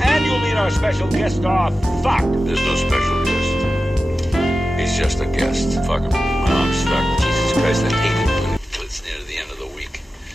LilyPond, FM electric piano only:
\new Staff \with { instrumentName = "FM electric piano" } { \time 6/8 \key f \major \tempo 4. = 56 << { r2 f''8 a''8 | r2. | r2 f''8 a''8 | r2. | } \\ { <f bes d' ees' g'>4 r8 <f bes d' ees' f'>4 r8 | <f g a c' e' g'>4 r8 <f a c' e' a'>4 r8 | <f a c' g' e''>4 r8 <f aes a c' g' e''>4 r8 | <f g c' e' g'>4 r8 <f a c' e' a'>4 r8 | } >> }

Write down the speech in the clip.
And you'll meet our special guest star Fuck. There's no special guest. He's just a guest. Fuck him. Well, I'm stuck. Jesus Christ, I hate it when it's near the end of the week.